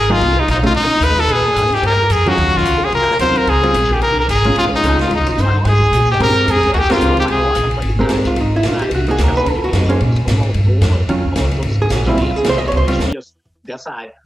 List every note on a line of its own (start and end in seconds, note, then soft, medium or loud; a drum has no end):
0.00 0.20 G#1 medium
0.00 0.13 G#4 medium
0.10 0.20 F#3 medium
0.10 0.20 A#3 medium
0.10 0.20 D#4 medium
0.10 0.41 F4 medium
0.21 0.47 C2 medium
0.21 ride medium
0.40 0.50 D#4 medium
0.48 0.73 A#1 medium
0.48 0.57 D#4 medium
0.48 hi-hat pedal soft
0.48 ride medium
0.63 0.74 A3 medium
0.63 0.74 C#4 medium
0.63 0.75 D#4 medium
0.63 0.71 F4 medium
0.63 ride soft
0.74 0.89 B1 medium
0.74 1.05 D#4 medium
0.74 ride soft
0.90 muted upright bass stroke soft
1.00 1.27 D#2 medium
1.00 1.21 B4 medium
1.00 hi-hat pedal medium
1.00 ride medium
1.18 1.34 A4 medium
1.18 snare medium
1.18 ride soft
1.28 1.55 A#2 medium
1.28 ride medium
1.32 1.75 G#4 medium
1.56 1.82 G#2 medium
1.56 hi-hat pedal medium
1.56 ride medium
1.66 snare soft
1.72 1.85 G4 medium
1.72 snare soft
1.72 ride soft
1.83 2.09 G2 medium
1.83 2.13 A#4 medium
1.83 ride soft
2.10 2.37 F2 medium
2.10 2.30 G#4 medium
2.10 hi-hat pedal medium
2.10 ride medium
2.26 2.63 D#3 medium
2.26 2.63 F#3 medium
2.26 2.64 C#4 medium
2.26 2.63 F4 medium
2.26 2.58 F#4 medium
2.26 ride soft
2.38 2.49 D#2 medium
2.38 ride medium
2.47 2.55 C#2 medium
2.47 snare soft
2.56 2.65 A#1 medium
2.56 2.86 F4 medium
2.56 snare soft
2.65 2.80 C#2 medium
2.65 hi-hat pedal medium
2.65 ride medium
2.81 2.94 G#4 medium
2.81 muted upright bass stroke soft
2.92 3.07 C2 medium
2.92 3.19 A#4 medium
2.92 ride soft
3.02 snare soft
3.08 muted upright bass stroke soft
3.08 snare soft
3.19 3.46 D#2 medium
3.19 3.48 F#3 soft
3.19 3.48 C4 soft
3.19 3.49 F4 soft
3.19 3.39 C5 medium
3.19 hi-hat pedal medium
3.19 ride medium
3.36 3.51 A#4 medium
3.36 ride soft
3.46 3.73 C#2 medium
3.46 3.95 G#4 loud
3.46 ride medium
3.63 3.74 G3 medium
3.63 3.74 C4 medium
3.63 3.74 F4 medium
3.63 ride soft
3.74 4.01 A#1 medium
3.74 hi-hat pedal medium
3.74 ride medium
3.93 4.02 G4 medium
4.01 4.28 C2 medium
4.01 4.17 A#4 medium
4.01 ride soft
4.20 4.29 A#4 medium
4.28 4.55 G#1 medium
4.28 4.55 G#4 medium
4.28 hi-hat pedal medium
4.28 ride medium
4.44 4.82 G#3 medium
4.44 4.82 C#4 medium
4.44 4.82 F4 medium
4.44 ride soft
4.56 4.71 A#1 medium
4.56 4.65 F4 medium
4.56 ride medium
4.72 4.99 D#4 medium
4.72 muted upright bass stroke soft
4.83 5.10 C#2 medium
4.83 4.98 G#3 soft
4.83 4.98 C#4 soft
4.83 4.99 F4 medium
4.83 hi-hat pedal medium
4.83 ride medium
4.99 5.11 F4 medium
4.99 snare medium
4.99 ride soft
5.10 5.20 D#2 medium
5.10 ride medium
5.15 5.28 D#4 medium
5.20 5.28 C#2 medium
5.27 5.37 A#1 medium
5.27 5.43 D#4 medium
5.27 ride medium
5.38 5.65 G2 medium
5.38 5.56 C5 medium
5.38 hi-hat pedal medium
5.65 5.92 G#2 medium
5.65 6.07 G#4 medium
5.65 snare soft
5.65 ride medium
5.82 kick medium
5.92 6.19 A#2 medium
5.92 hi-hat pedal medium
5.92 ride medium
6.11 6.21 G4 medium
6.20 6.46 G2 medium
6.20 6.60 G#3 medium
6.20 6.60 C4 medium
6.20 6.60 G4 medium
6.20 6.60 A#4 medium
6.20 6.52 A#4 loud
6.20 ride medium
6.47 6.73 F2 medium
6.47 6.73 G#4 medium
6.47 hi-hat pedal medium
6.47 ride medium
6.63 kick soft
6.63 ride soft
6.74 6.89 D#2 medium
6.74 6.80 F#4 medium
6.74 ride medium
6.79 6.94 G4 medium
6.90 7.26 G#3 medium
6.90 7.26 C4 medium
6.90 7.18 F4 medium
6.90 7.27 G4 medium
6.90 7.27 A#4 medium
6.90 muted upright bass stroke soft
6.90 snare medium
6.90 ride medium
7.01 7.28 C#2 medium
7.01 hi-hat pedal medium
7.17 7.24 G4 medium
7.17 ride soft
7.28 7.55 C2 medium
7.28 7.70 G#4 medium
7.28 ride soft
7.55 7.82 A#1 medium
7.55 hi-hat pedal medium
7.55 ride medium
7.71 ride soft
7.82 8.09 G#1 medium
7.82 ride medium
7.99 8.35 G#3 medium
7.99 8.36 C4 medium
7.99 8.27 G4 medium
7.99 8.36 A#4 medium
8.09 8.24 G1 medium
8.09 snare medium
8.09 hi-hat pedal medium
8.09 ride medium
8.25 8.38 F4 medium
8.25 muted upright bass stroke soft
8.25 kick medium
8.25 ride soft
8.36 8.63 G#1 medium
8.36 ride medium
8.41 8.54 D#4 medium
8.56 8.66 E4 medium
8.63 8.90 A#1 medium
8.63 snare medium
8.63 hi-hat pedal soft
8.63 ride medium
8.68 8.81 F4 medium
8.79 8.92 G4 loud
8.79 ride soft
8.91 9.18 C2 medium
8.91 9.08 F#4 medium
8.91 ride medium
9.07 9.44 A#3 medium
9.07 9.44 D#4 medium
9.07 9.45 F#4 medium
9.07 ride soft
9.11 9.20 G#4 loud
9.18 9.33 D2 medium
9.18 snare medium
9.18 hi-hat pedal medium
9.18 ride medium
9.24 9.37 A#4 medium
9.34 9.50 B4 loud
9.34 muted upright bass stroke soft
9.46 9.72 D#2 medium
9.46 ride medium
9.50 9.64 A4 medium
9.64 9.77 F#4 medium
9.73 10.00 F#2 medium
9.73 snare medium
9.73 hi-hat pedal medium
9.73 ride medium
9.77 9.90 D#4 medium
9.89 9.99 A#3 medium
9.89 9.99 C#4 medium
9.89 10.00 G#4 medium
9.89 10.00 C5 medium
9.89 ride soft
10.00 10.27 A#2 medium
10.00 ride soft
10.16 ride soft
10.27 10.54 G#2 medium
10.27 snare medium
10.27 hi-hat pedal medium
10.27 ride medium
10.43 ride soft
10.54 10.80 G2 medium
10.54 ride soft
10.81 11.08 F2 medium
10.81 snare medium
10.81 hi-hat pedal soft
10.81 ride medium
11.09 11.35 D#2 medium
11.09 11.23 D#3 medium
11.09 11.24 F#3 medium
11.09 11.24 C#4 medium
11.09 11.24 F4 medium
11.09 ride medium
11.25 kick soft
11.36 11.63 C#2 medium
11.36 snare medium
11.36 hi-hat pedal medium
11.36 ride medium
11.51 ride soft
11.62 11.89 G#1 medium
11.62 ride medium
11.82 11.95 G#4 medium
11.90 12.17 A#1 medium
11.90 snare medium
11.90 hi-hat pedal medium
11.90 ride medium
11.95 12.07 F#4 medium
12.07 12.17 G3 medium
12.07 12.17 C4 medium
12.07 12.19 E4 medium
12.07 12.17 F4 medium
12.17 12.32 C#2 medium
12.17 ride medium
12.22 12.36 F4 medium
12.33 12.46 G#4 medium
12.33 muted upright bass stroke soft
12.44 12.71 C2 medium
12.44 snare medium
12.44 hi-hat pedal medium
12.44 ride medium
12.49 12.58 C5 medium
12.58 12.65 D#5 loud
12.68 12.74 C#5 medium
12.68 ride soft
12.72 12.98 C#2 medium
12.77 12.85 C5 medium
12.87 12.98 G3 medium
12.87 12.98 C4 medium
12.87 12.99 F4 medium
12.87 ride medium
12.99 13.13 D#2 medium
12.99 snare medium
12.99 hi-hat pedal medium